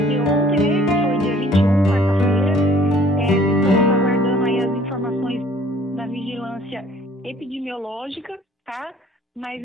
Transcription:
0.00 1.53 D3 medium
0.00 0.56 G#3 soft
0.26 1.59 D4 soft
0.57 1.19 G#3 soft
0.88 1.59 F4 soft
1.20 1.59 G#3 soft
1.52 3.67 G2 medium
1.85 3.28 G3 soft
2.20 3.71 B3 soft
2.55 3.62 D3 soft
2.91 3.74 D4 soft
3.28 3.67 G3 soft
3.62 7.37 C3 soft
3.68 7.43 G3 soft
3.68 7.46 A#3 medium
3.75 7.50 D#4 soft

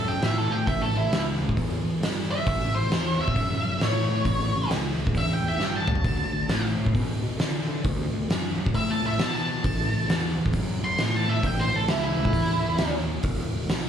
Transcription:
0.05 0.19 F#2 medium
0.05 0.23 G5 medium
0.21 0.46 A2 medium
0.21 0.37 E5 medium
0.21 snare loud
0.21 open hi-hat medium
0.38 0.52 A4 medium
0.49 0.64 A2 medium
0.49 0.67 G5 medium
0.67 0.91 A1 medium
0.67 0.82 E5 medium
0.67 kick loud
0.67 open hi-hat medium
0.82 0.97 A4 medium
0.95 1.09 A1 medium
0.95 1.21 E4 medium
1.11 1.36 C#2 medium
1.11 snare loud
1.11 open hi-hat medium
1.39 1.54 C#2 medium
1.49 kick medium
1.57 1.81 E2 medium
1.57 kick medium
1.57 open hi-hat medium
1.84 1.98 E2 medium
2.00 2.39 G2 medium
2.00 snare loud
2.00 open hi-hat medium
2.31 2.74 E5 loud
2.47 2.71 A1 medium
2.47 kick loud
2.47 open hi-hat medium
2.74 2.88 A1 medium
2.74 3.18 C5 loud
2.90 3.15 E2 medium
2.90 snare loud
2.90 open hi-hat medium
3.19 3.33 E2 medium
3.19 3.80 E5 loud
3.28 kick medium
3.36 3.60 F#2 medium
3.36 kick medium
3.36 open hi-hat medium
3.64 3.78 F#2 medium
3.80 4.05 A2 medium
3.80 4.69 C#5 medium
3.80 snare loud
3.80 open hi-hat medium
4.09 4.23 A2 medium
4.25 4.50 A1 medium
4.25 kick loud
4.25 open hi-hat medium
4.54 4.68 A1 medium
4.69 4.94 C#2 medium
4.69 snare loud
4.69 open hi-hat medium
4.98 5.12 C#2 medium
5.07 kick medium
5.14 5.39 E2 medium
5.14 5.31 E5 loud
5.14 kick medium
5.14 open hi-hat medium
5.33 5.46 G5 medium
5.42 5.57 E2 medium
5.48 5.61 E5 medium
5.59 5.97 G2 medium
5.59 snare medium
5.65 5.76 G5 medium
5.77 6.63 A5 medium
5.88 mid tom medium
5.95 floor tom medium
6.04 6.29 D2 medium
6.04 kick loud
6.04 open hi-hat medium
6.32 6.47 D2 medium
6.49 6.74 A2 medium
6.49 snare loud
6.49 open hi-hat medium
6.77 6.91 A2 medium
6.86 kick medium
6.95 7.19 B2 medium
6.95 kick medium
6.95 open hi-hat medium
7.22 7.36 B2 medium
7.39 7.63 D3 medium
7.39 snare loud
7.39 open hi-hat medium
7.68 7.82 D3 medium
7.84 8.09 D2 medium
7.84 kick loud
7.84 open hi-hat medium
8.13 8.27 D2 medium
8.29 8.53 F#2 medium
8.29 snare loud
8.29 open hi-hat medium
8.58 8.72 F#2 medium
8.66 kick medium
8.74 8.98 A2 medium
8.74 8.89 E5 loud
8.74 kick medium
8.74 open hi-hat medium
8.90 9.04 A5 medium
9.03 9.17 A2 medium
9.03 9.20 E5 medium
9.19 9.57 B2 medium
9.19 9.35 A5 medium
9.19 snare loud
9.19 open hi-hat medium
9.36 10.22 A5 medium
9.64 9.88 A1 medium
9.64 kick loud
9.64 open hi-hat medium
9.92 10.06 A1 medium
10.09 10.33 E2 medium
10.09 snare loud
10.09 open hi-hat medium
10.37 10.51 E2 medium
10.46 kick medium
10.53 10.78 F#2 medium
10.53 kick medium
10.53 open hi-hat medium
10.84 10.97 F#2 medium
10.84 11.13 C6 loud
10.98 11.24 A2 medium
10.98 snare loud
10.98 open hi-hat medium
11.16 11.30 A5 medium
11.28 11.42 A2 medium
11.28 11.44 E5 medium
11.43 11.68 A1 medium
11.43 11.60 G5 medium
11.43 kick loud
11.43 open hi-hat medium
11.60 11.76 C5 loud
11.73 11.87 A1 medium
11.73 11.90 A4 medium
11.88 12.13 C#2 medium
11.88 12.03 E4 loud
11.88 snare loud
11.88 open hi-hat medium
12.05 12.92 E4 medium
12.18 12.32 C#2 medium
12.25 kick medium
12.33 12.58 E2 medium
12.33 kick medium
12.33 open hi-hat medium
12.63 12.77 E2 medium
12.78 13.18 D#2 medium
12.78 snare loud
12.78 open hi-hat medium
13.23 13.48 E1 medium
13.23 kick loud
13.23 open hi-hat medium
13.54 13.67 E1 medium
13.69 13.89 B1 medium
13.69 snare loud
13.69 open hi-hat medium

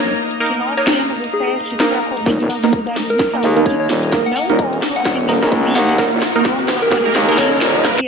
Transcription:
0.00 8.02 A#3 medium
0.00 8.02 D#4 medium
0.00 2.27 D#5 medium
0.00 8.02 A#5 medium
0.08 0.14 C#5 medium
0.31 closed hi-hat medium
0.40 0.56 A#3 medium
0.40 0.56 D#4 medium
0.40 0.56 A#4 loud
0.54 closed hi-hat soft
0.77 0.89 A#3 medium
0.77 0.89 D#4 medium
0.77 0.89 A#4 medium
0.77 0.89 C#5 medium
0.77 closed hi-hat medium
0.87 snare loud
1.01 closed hi-hat soft
1.24 closed hi-hat medium
1.33 1.42 G#4 medium
1.47 1.53 G#4 medium
1.71 closed hi-hat medium
1.80 1.95 A#3 medium
1.80 1.95 D#4 medium
1.80 1.95 A#4 medium
1.80 snare loud
1.94 closed hi-hat soft
2.17 closed hi-hat medium
2.26 2.38 D#1 medium
2.26 2.48 A#3 medium
2.26 2.48 D#4 medium
2.26 2.48 A#4 loud
2.26 kick loud
2.26 snare soft
2.26 riser medium
2.26 shaker soft
2.40 2.48 D#1 loud
2.40 closed hi-hat medium
2.40 shaker soft
2.50 open hi-hat loud
2.50 shaker medium
2.64 2.75 A#3 medium
2.64 2.75 D#4 medium
2.64 2.75 A#4 medium
2.64 snare soft
2.64 closed hi-hat medium
2.64 shaker soft
2.73 kick loud
2.73 shaker soft
2.87 6.90 D#5 medium
2.87 closed hi-hat medium
2.87 shaker soft
2.96 snare medium
2.96 open hi-hat loud
2.96 shaker medium
3.10 3.57 A#4 loud
3.10 closed hi-hat medium
3.10 shaker soft
3.19 kick loud
3.19 snare soft
3.19 shaker soft
3.33 3.45 A#3 medium
3.33 3.45 D#4 medium
3.33 3.45 A#4 medium
3.33 shaker soft
3.43 3.88 D#2 medium
3.43 open hi-hat loud
3.43 shaker medium
3.57 3.78 A#3 medium
3.57 3.78 D#4 medium
3.57 3.78 A#4 loud
3.57 closed hi-hat medium
3.57 shaker soft
3.66 3.75 C#5 medium
3.66 kick loud
3.66 shaker soft
3.80 3.86 C#5 medium
3.80 shaker soft
3.89 4.24 D#1 loud
3.89 snare medium
3.89 open hi-hat loud
3.89 shaker medium
4.03 closed hi-hat medium
4.03 shaker soft
4.12 4.28 A#3 medium
4.12 4.28 D#4 medium
4.12 4.28 A#4 loud
4.12 kick loud
4.12 snare medium
4.12 shaker soft
4.26 4.32 F#5 medium
4.26 closed hi-hat medium
4.26 shaker soft
4.36 4.45 F#5 medium
4.36 open hi-hat loud
4.36 shaker medium
4.50 4.81 D#1 loud
4.50 4.61 A#3 medium
4.50 4.61 D#4 medium
4.50 4.61 A#4 medium
4.50 closed hi-hat medium
4.50 shaker soft
4.59 kick loud
4.59 shaker soft
4.73 closed hi-hat medium
4.73 shaker soft
4.82 snare medium
4.82 open hi-hat loud
4.82 shaker medium
4.96 5.08 F#5 medium
4.96 closed hi-hat medium
4.96 shaker soft
5.05 5.40 D#1 loud
5.05 kick loud
5.05 snare medium
5.05 shaker soft
5.19 closed hi-hat soft
5.19 shaker soft
5.29 5.39 A#3 medium
5.29 5.39 D#4 medium
5.29 5.39 A#4 medium
5.29 open hi-hat loud
5.29 shaker medium
5.43 5.74 C#2 medium
5.43 5.96 A#3 medium
5.43 5.96 D#4 medium
5.43 5.96 A#4 medium
5.43 kick medium
5.43 snare medium
5.43 closed hi-hat medium
5.43 shaker soft
5.52 kick loud
5.52 shaker soft
5.66 shaker soft
5.75 5.97 D#2 medium
5.75 6.22 F#5 medium
5.75 snare medium
5.75 open hi-hat loud
5.75 shaker medium
5.89 closed hi-hat medium
5.89 shaker soft
5.98 6.10 D#1 loud
5.98 6.21 A#3 medium
5.98 6.21 D#4 medium
5.98 6.21 A#4 loud
5.98 kick loud
5.98 snare medium
5.98 shaker soft
6.12 6.20 D#1 loud
6.12 closed hi-hat medium
6.12 shaker soft
6.22 snare medium
6.22 open hi-hat loud
6.22 shaker medium
6.36 6.47 A#3 medium
6.36 6.47 D#4 medium
6.36 6.47 A#4 loud
6.36 closed hi-hat medium
6.36 shaker soft
6.45 kick loud
6.45 snare medium
6.45 shaker soft
6.59 closed hi-hat soft
6.59 shaker soft
6.68 snare medium
6.68 open hi-hat loud
6.68 shaker medium
6.77 8.02 F5 medium
6.82 7.29 A#4 loud
6.82 closed hi-hat medium
6.82 shaker soft
6.91 kick loud
6.91 snare medium
6.91 shaker soft
7.05 7.17 A#3 medium
7.05 7.17 D#4 medium
7.05 7.17 A#4 loud
7.05 shaker soft
7.15 7.60 D#2 medium
7.15 snare medium
7.15 open hi-hat loud
7.15 shaker medium
7.29 7.50 A#3 medium
7.29 7.50 D#4 medium
7.29 7.50 A#4 medium
7.29 closed hi-hat medium
7.29 shaker soft
7.38 7.47 C#5 medium
7.38 kick loud
7.38 snare medium
7.38 shaker soft
7.52 7.58 C#5 medium
7.52 shaker soft
7.61 7.96 D#1 loud
7.61 snare medium
7.61 open hi-hat loud
7.61 shaker medium
7.75 closed hi-hat medium
7.75 shaker soft
7.84 8.00 A#3 loud
7.84 8.00 D#4 medium
7.84 8.00 A#4 loud
7.84 kick loud
7.84 snare medium
7.84 shaker soft
7.98 snare medium
7.98 closed hi-hat soft

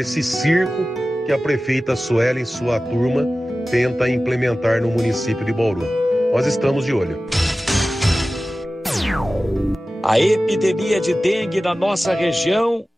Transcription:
0.00 1.91 B2 medium
0.00 1.89 E3 medium
0.00 0.36 E4 soft
0.33 1.28 F#4 medium
0.66 0.95 G#4 loud
0.96 1.28 A4 medium
1.29 2.54 G#4 medium
1.89 4.47 E3 medium
1.89 2.54 F#4 medium
2.22 2.54 E4 soft
2.52 5.12 E2 medium
2.52 5.13 E4 medium
2.85 3.17 B3 soft
3.18 3.49 B3 soft
3.49 3.66 A3 soft
3.66 3.82 B3 soft
3.84 4.15 B3 soft
4.16 4.81 B3 soft
4.49 5.77 E3 medium
4.81 4.98 A3 soft
4.98 5.14 B3 soft
5.13 5.78 C3 medium
5.13 5.77 G4 medium
5.46 6.74 E4 soft
5.78 7.05 E3 medium
5.78 6.42 B4 medium
6.11 9.86 A3 soft
6.42 7.64 G2 medium
6.42 7.68 A4 medium
6.74 8.01 E4 soft
7.06 8.31 E3 medium
7.68 8.30 C3 medium
7.68 9.24 G4 loud
8.01 9.24 E4 soft
8.32 9.55 E3 medium
8.93 10.14 G2 medium
9.25 10.20 E4 soft
9.56 10.78 E3 medium
9.87 10.48 A3 soft
10.17 12.60 A2 medium
10.17 11.43 A4 medium
10.49 11.72 C#4 soft
10.79 11.41 E3 medium
10.79 11.11 B4 medium
11.12 12.60 C#5 medium
11.41 12.05 E3 medium
11.73 12.35 C#4 soft
12.05 12.60 E3 medium
12.05 12.60 E5 loud
12.35 12.60 C#4 soft

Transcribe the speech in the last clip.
esse circo que a prefeita Suelen e sua turma tenta implementar no município de Bauru. Nós estamos de olho. A epidemia de dengue na nossa região